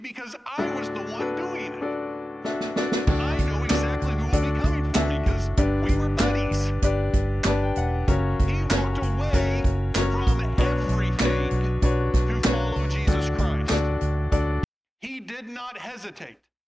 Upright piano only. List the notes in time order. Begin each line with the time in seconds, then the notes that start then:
0.58 D2 A2 D4 F#4 A4 D5
1.19 D4 F#4 A4 B4
1.81 D4 F#4 A4 D5
2.44 D4 F#4 A4 E5
2.76 D4 F#4 A4 D5
3.07 A2 D4 F#4 A4 D5
3.69 D4 F#4 A4 D5
4.33 D4 F#4 A4 D5
4.95 D4 F#4 A4 E5
5.58 G2 D3 D4 G4 B4 D5
6.20 D4 G4 B4 D5
6.83 D4 G4 B4 D5
7.46 D4 G4 B4 D5 A5
7.63 G5
7.78 F#5
8.07 C#3 C#4 F#4 A#4 C#5
8.70 C#4 F#4 A#4 C#5
9.33 C#4 F#4 A#4 C#5
9.96 C#4 F#4 A#4 C#5
10.58 B2 F#3 D4 F#4 B4 C#5
11.21 D4 F#4 B4 C#5
11.83 D4 F#4 B4 C#5
12.45 D4 F#4 B4 C#5
13.07 A2 D4 F#4 A4 D5
13.69 D4 F#4 A4 D5
14.32 D4 F#4 A4 D5